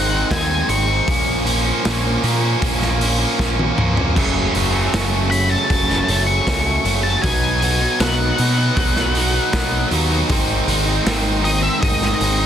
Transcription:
Already playing: G#1 D#3 G#3 C4 F#5
0.10 G#3 C4 D#4
0.31 D#2 G#5, kick, snare, open hi-hat
0.68 G#1 D#3 G#3 C4 D#4 C#6, open hi-hat
0.87 G#3 C4 D#4
1.06 A#1 A#2 F3 A#3 C#4, kick, open hi-hat
1.45 A#2 F3 A#3 C#4, open hi-hat
1.64 F3 A#3 C#4
1.84 A#1 A#2 F3 A#3 C#4, snare, open hi-hat
2.22 A#2 F3 A#3 C#4, open hi-hat
2.41 F3 A#3 C#4
2.60 A#1 A#2 F3 A#3 C#4, kick, open hi-hat
2.78 F3 A#3 C#4, snare
2.98 A#2 F3 A#3 C#4, open hi-hat
3.18 F3 A#3 C#4
3.39 A#1, kick, snare
3.59 high tom
3.76 C#2 A#2 F3 A#3 C#4, mid tom
3.95 F3 A#3 C#4, floor tom
4.14 F#1 F#2 C#3 F#3 A3 C#4, kick, crash
4.53 F#1 C#3 F#3 A3 C#4, open hi-hat
4.72 F#3 A3 C#4
4.92 F#1 F#2 C#3 F#3 A3 C#4, snare, open hi-hat
5.30 C#3 F#3 A3 C#4 B5, open hi-hat
5.49 F#3 A3 C#4 A5
5.69 F#1 F#2 C#3 F#3 A3 C#4, kick, open hi-hat
5.88 F#3 A3 C#4, snare
6.07 F#1 C#3 F#3 A3 C#4, open hi-hat
6.26 F#3 A3 C#4 C#6
6.47 C#2, kick, snare, open hi-hat
6.84 F#1 C#3 F#3 A3 C#4, open hi-hat
7.03 A3 C#4 A5
7.07 F#3
7.23 B1 B2 F#3 B3 G#5, kick, open hi-hat
7.27 D#4
7.61 B2 F#3 B3 D#4, open hi-hat
7.80 F#3 B3 D#4
8.00 B1 B2 F#3 B3 D#4 F#5, snare, open hi-hat
8.38 B2 F#3 B3 D#4, open hi-hat
8.57 F#3 B3 D#4
8.76 B1 B2 F#3 B3 D#4, kick, open hi-hat
8.95 F#3 B3 D#4, snare
9.14 B2 F#3 B3 D#4, open hi-hat
9.33 B3 D#4
9.37 F#3
9.53 B1, kick, snare, open hi-hat
9.90 D#2 B2 F#3 B3 D#4, open hi-hat
10.09 F#3 B3 D#4
10.28 G#1 G#2 D#3 G#3 C4 D#4, kick, open hi-hat
10.66 G#1 D#3 G#3 C4 D#4, open hi-hat
10.85 G#3 C4 D#4
11.04 G#1 G#2 D#3 G#3 C4 D#4, snare, open hi-hat
11.42 D#3 G#3 C4 D#4 D#5, open hi-hat
11.62 G#3 C4 D#4 E5
11.80 G#1 G#2 D#3 G#3 C4 D#4 D#5, kick, open hi-hat
12.00 G#3 C4 D#4, snare
12.19 G#1 D#3 G#3 C4 D#4, open hi-hat
12.39 C4 D#4

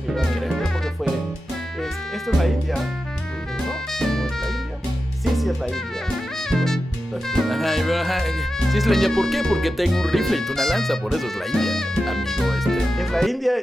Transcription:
Already playing: C#2
0.08 D#3 G#3 C#4
0.16 A#4
0.21 D#2, snare, hi-hat pedal, ride
0.27 G#4
0.39 C4
0.47 E3 D4 F4 G#4, ride
0.52 C#5
0.60 E2 G#4
0.66 ride
0.71 F#4
0.81 D4
1.06 F#2 E3 D4 G#4 C#5, snare, hi-hat pedal, ride
1.34 muted upright bass stroke, ride
1.48 E2 E4, snare, hi-hat pedal, ride
1.79 F#4
1.91 D#2 G4, ride
2.32 D2 D#3 G3 C4 D4, snare, hi-hat pedal, ride
2.61 ride
2.73 C2, snare, hi-hat pedal, ride
2.79 F4
3.05 D4
3.16 F2, ride
3.21 D#4
3.29 D#2
3.44 C2 G4
3.58 D2 C5, snare, hi-hat pedal, ride
3.87 D#5, ride
3.99 C2 D#3 A3 D4, snare, hi-hat pedal, ride
4.04 D5
4.29 A#4, ride
4.41 A#1, ride
4.83 C2, snare, hi-hat pedal, ride
5.12 ride
5.25 D2 A#3 D4 A4 C5, snare, hi-hat pedal, ride
5.55 ride
5.66 F2, ride
5.72 C5
5.83 A#4
5.91 A4
6.02 F#4
6.08 A2, snare, hi-hat pedal, ride
6.12 F4
6.19 A4
6.28 C5 D#5
6.38 ride
6.46 C3 C#5
6.52 F3 C4 D#4 A4 C5, ride
6.66 A4
6.92 A#2, ride
7.21 C5, ride
7.35 G#2 A#3 D#4 G#4 C#5, snare, hi-hat pedal, ride
7.41 A#4
7.63 C#5, ride
7.77 F2 C5, snare, hi-hat pedal, ride
8.05 ride
8.18 C#2, ride
8.50 C#5
8.59 C2, snare, hi-hat pedal, ride
8.65 C5
8.89 A#3 D#4 G#4 C#5 D#5, ride
9.01 A#1, ride
9.08 C#5
9.44 D#2 D#3 C#4 F#4 A#4, ride
9.57 C#2
9.71 A#1
9.85 F#2, snare, hi-hat pedal, ride
9.91 D#5
9.99 D#2
10.13 C#2 D#3 C#4 F#4 A#4 C5
10.26 A#2, snare, hi-hat pedal, ride
10.32 C#5
10.55 F5, muted upright bass stroke, ride
10.69 B2, ride
10.73 D#5
11.00 F#4
11.11 A2, snare, hi-hat pedal, ride
11.16 A4
11.42 C#5
11.52 F#2 A3 C#4 D#4, snare, hi-hat pedal, ride
11.57 D#5
11.81 C#5, ride
11.94 C#2 G#3 C4 F4, ride
12.00 C5
12.26 C#5
12.37 C2, snare, hi-hat pedal, ride
12.41 A#4
12.65 G#3 C4 F4 A4, ride
12.78 A#1, snare, hi-hat pedal, ride
12.84 G#4
13.08 B4, ride
13.20 G#1 E3 D4 G#4 C#5, ride

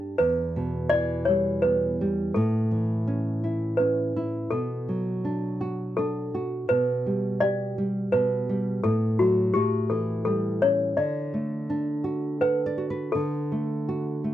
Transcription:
Already playing: G2 B3 D4 G4
0.18 E2 B4
0.56 B2
0.90 E3 D5
1.25 G3 C#5
1.62 B3 B4
2.01 G3
2.34 A2 A4
2.71 E3
3.08 C#4
3.44 E4
3.77 C#4 B4
4.16 E4
4.51 B2 A4
4.89 F#3
5.25 D4
5.61 F#4
5.97 D4 A4
6.34 F#4
6.69 B2 B4
7.06 G3
7.40 G4 D5
7.78 G3
8.12 B2 B4
8.49 G3
8.84 A2 A4
9.19 F#3 F#4
9.54 A2 G4
9.90 E3 A4
10.25 G3 A4
10.62 C#4 C#5
10.97 D3 D5
11.34 A3
11.70 D4
12.04 F#4
12.41 A4 B4 F#5
12.66 D5
12.78 F#4
12.90 B4
13.12 D3 A4
13.52 A3
13.89 F#4
14.24 A3

